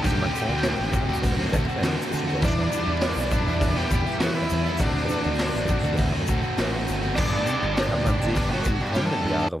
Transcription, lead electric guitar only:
X:1
M:4/4
L:1/16
Q:1/4=101
K:Dmix
V:1 name="Lead electric guitar"
G8 z8 | D6 D3 G3 F E3 | D8 z8 | D8 D F3 G A3 |]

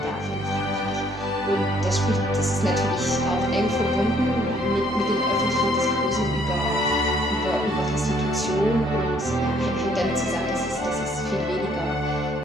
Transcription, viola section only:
X:1
M:4/4
L:1/8
Q:1/4=78
K:G
V:1 name="Viola section"
z [B,D]2 [B,D]2 [B,D]2 [B,D] | [G,C] [G,C]2 [G,C]2 [G,C]2 [G,C] | z [A,D]2 [A,D]2 [A,D]2 [A,D] | [G,C] [G,C]2 [G,C] [A,D] [A,D]2 [A,D] |]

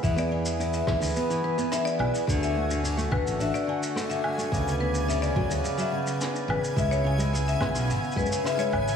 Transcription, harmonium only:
X:1
M:4/4
L:1/8
Q:1/4=107
K:Emix
V:1 name="Harmonium"
G8 | F8 | d8 | E8 |]
V:2 name="Harmonium" clef=bass
[E,B,]8 | [D,A,]8 | [C,B,]8- | [C,B,]8 |]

